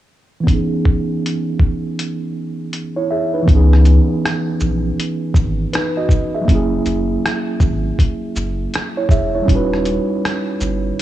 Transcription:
0.40 tine electric piano E3 B3
0.47 tine electric piano C#4 D#4, kick, closed hi-hat
0.54 tine electric piano G#4
0.85 kick
1.26 closed hi-hat
1.59 kick
1.99 closed hi-hat
2.73 closed hi-hat
2.96 tine electric piano E4 C#5
3.11 tine electric piano G#4 E5
3.34 tine electric piano D#4 B4
3.42 tine electric piano E3 B3
3.48 sub bass C#2, tine electric piano C#4, kick, closed hi-hat
3.52 tine electric piano D#4 G#4
3.73 cross-stick
3.85 closed hi-hat, shaker
4.26 cross-stick, closed hi-hat
4.60 sub bass A#1, shaker
5.00 closed hi-hat
5.34 sub bass G#1, kick, shaker
5.73 tine electric piano D#4 B4, cross-stick, closed hi-hat
5.97 tine electric piano F#4 D#5
6.09 kick, shaker
6.35 tine electric piano G#4 E5
6.41 tine electric piano F#3 A#3
6.48 sub bass F#1, tine electric piano C#4 E4, kick, closed hi-hat
6.55 tine electric piano G#4
6.86 sub bass F#1, closed hi-hat, shaker
7.26 cross-stick, closed hi-hat
7.60 sub bass G#1, kick, shaker
7.99 kick, closed hi-hat
8.36 sub bass F#1, shaker
8.74 cross-stick, closed hi-hat
8.97 tine electric piano E4 C#5
9.09 sub bass E1, tine electric piano G#4 E5, kick, shaker
9.35 tine electric piano E4 C#5
9.42 tine electric piano G3 C#4
9.48 sub bass D#1, tine electric piano D#4, kick, closed hi-hat
9.52 tine electric piano F#4 B4
9.73 cross-stick
9.85 closed hi-hat, shaker
10.25 cross-stick, closed hi-hat
10.61 sub bass G1, shaker

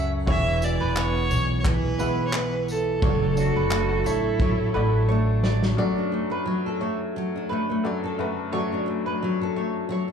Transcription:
Already playing: upright bass C#2, nylon-string guitar F#2 F#3 A3 F#4 A4, upright piano A3 F#4 C#5, mandolin E5
0.26 upright bass E1, nylon-string guitar E3, upright piano G#3 F#4 E5, mandolin C#5, violin E5, kick
0.62 nylon-string guitar F#4, violin D5, tambourine
0.80 upright bass E1, mandolin B4
0.96 nylon-string guitar B3, violin C#5, clap
1.30 upright bass B1, mandolin C#5, tambourine
1.60 violin C#5
1.64 nylon-string guitar E3, violin B4, kick, clap
1.99 upright bass B1, upright piano G#3 F#4 E5, nylon-string guitar B3, mandolin B4, tambourine
2.27 violin C#5
2.33 nylon-string guitar B3, violin B4, clap
2.68 violin A4, tambourine
3.02 upright bass F#1, nylon-string guitar F#3, upright piano A3 F4 D5, mandolin C#5, kick
3.10 upright piano F#4
3.36 nylon-string guitar D4, cello F#4, tambourine
3.56 upright bass F#1, mandolin B4
3.70 nylon-string guitar A3, clap
4.04 upright bass A1, cello E4, nylon-string guitar A4, mandolin C#5, tambourine
4.40 nylon-string guitar F#3, mandolin C#5, kick
4.74 upright bass A1, upright piano A3 F#4 D5, nylon-string guitar A3, cello E4, mandolin B4
5.09 nylon-string guitar A3, cello D4, mandolin C#5
5.43 mandolin D5, snare
5.62 snare
5.77 upright piano F#2 A3 F#4 D5, nylon-string guitar F#3, mandolin D5
5.97 nylon-string guitar D4
6.12 nylon-string guitar A3
6.30 nylon-string guitar A3, mandolin B4
6.46 nylon-string guitar F#3
6.66 nylon-string guitar A4
6.81 nylon-string guitar A3, mandolin C#5
7.16 nylon-string guitar F#3
7.36 nylon-string guitar D4
7.49 nylon-string guitar A3, mandolin B4
7.70 nylon-string guitar A3
7.83 upright piano F#2 A3 F#4 D5, nylon-string guitar F#3
8.04 nylon-string guitar A4
8.18 upright piano F#2 A3 F#4 B4, nylon-string guitar A3
8.52 upright piano F#2 A3 F#4 D5, nylon-string guitar F#3, mandolin C#5
8.72 nylon-string guitar D4
8.86 nylon-string guitar A3
9.06 nylon-string guitar A3, mandolin B4
9.22 nylon-string guitar F#3
9.42 nylon-string guitar A4
9.56 nylon-string guitar A3, mandolin C#5
9.89 nylon-string guitar F#3, mandolin C#5
10.08 nylon-string guitar D4

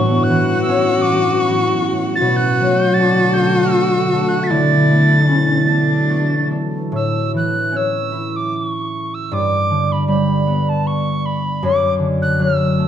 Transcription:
Already playing: ambient pad A2 F#3 C#4, harp A2 B3 D4, cello F#4, tin whistle C#6
0.23 tin whistle F#6
0.29 harp E3
0.62 tin whistle E6
0.68 harp C#4
1.01 tin whistle D6
1.07 harp F#4
1.37 tin whistle C#6 D6
1.46 harp E4
1.82 harp F#4
2.15 cello F#4, tin whistle A6
2.21 ambient pad B2 D3 A3, harp B2
2.36 tin whistle F#6
2.60 harp F#3
2.75 tin whistle G6
2.94 tin whistle A6
2.99 harp D4
3.33 harp A4, tin whistle G6
3.69 tin whistle E6
3.75 harp F#4
4.13 harp A4
4.28 tin whistle F#6
4.43 tin whistle A6 B6
4.50 harp D3, ambient pad E3 F#3, cello E4
4.91 harp A3
5.27 cello C#4, harp E4
5.66 cello D4, harp A4
6.09 harp F#4
6.51 harp A4
6.92 harp A2, tin whistle E6
7.34 harp E3, tin whistle F#6
7.72 harp C#4
7.76 tin whistle E6
8.12 harp E4
8.36 tin whistle D6
8.56 tin whistle C#6
9.14 tin whistle E6
9.31 harp G2, tin whistle D6
9.70 harp D3
9.92 tin whistle B5
10.07 harp G3, tin whistle B5
10.47 harp B3
10.69 tin whistle A5
10.87 tin whistle C#6
11.25 tin whistle B5
11.63 harp F#2, tin whistle D6
11.99 harp D3
12.22 tin whistle F#6
12.39 harp F#3, tin whistle E6
12.79 harp A3

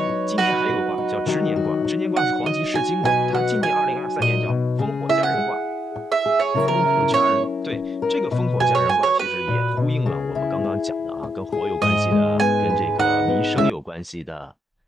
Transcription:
Already playing: steel-string acoustic guitar F#3 B3 D#4 B4, mandolin C#5
0.09 muted steel-string acoustic guitar stroke
0.38 mandolin F#4 B4
0.69 muted steel-string acoustic guitar stroke
0.98 steel-string acoustic guitar D#4
1.26 steel-string acoustic guitar D#3 F#3 D#4 F#4
1.56 steel-string acoustic guitar F#4
1.85 muted steel-string acoustic guitar stroke
2.16 mandolin F#5
2.43 mandolin D#5, muted steel-string acoustic guitar stroke
2.74 steel-string acoustic guitar F#4, mandolin G#5
3.03 steel-string acoustic guitar B2 F#3 D#4 F#4 B4, mandolin G#5
3.33 steel-string acoustic guitar F#4, mandolin F#5
3.61 mandolin G#5, muted steel-string acoustic guitar stroke
4.19 steel-string acoustic guitar A#2, mandolin D#5
4.49 steel-string acoustic guitar B2
4.79 steel-string acoustic guitar C#3 G#4
5.09 steel-string acoustic guitar E4, mandolin E5
5.23 mandolin F#5
5.37 muted steel-string acoustic guitar stroke
5.96 muted steel-string acoustic guitar stroke
6.12 mandolin E5
6.26 steel-string acoustic guitar G#4
6.40 mandolin C#5
6.54 steel-string acoustic guitar C#3 F#3 C#4 E4 A#4
6.68 mandolin A#4
6.85 steel-string acoustic guitar E4
7.14 mandolin C#5, muted steel-string acoustic guitar stroke
7.72 muted steel-string acoustic guitar stroke
8.02 steel-string acoustic guitar A#4
8.31 steel-string acoustic guitar B2 B4
8.60 steel-string acoustic guitar F#4, mandolin G#5
8.75 mandolin C#5
8.89 mandolin G#5, muted steel-string acoustic guitar stroke
9.03 mandolin C#5
9.19 mandolin B4
9.48 steel-string acoustic guitar A#2
9.77 steel-string acoustic guitar B2
10.06 steel-string acoustic guitar C#3 G#4
10.35 steel-string acoustic guitar E4
10.64 muted steel-string acoustic guitar stroke
11.23 muted steel-string acoustic guitar stroke
11.52 steel-string acoustic guitar G#4
11.81 steel-string acoustic guitar G#2, mandolin D#5
12.11 steel-string acoustic guitar G#3
12.40 steel-string acoustic guitar B3, mandolin G#5
12.70 steel-string acoustic guitar B4
12.99 steel-string acoustic guitar D#4, mandolin F#5
13.28 steel-string acoustic guitar B3
13.56 steel-string acoustic guitar C#3 G#3 C#4 E4 G#4, mandolin E5

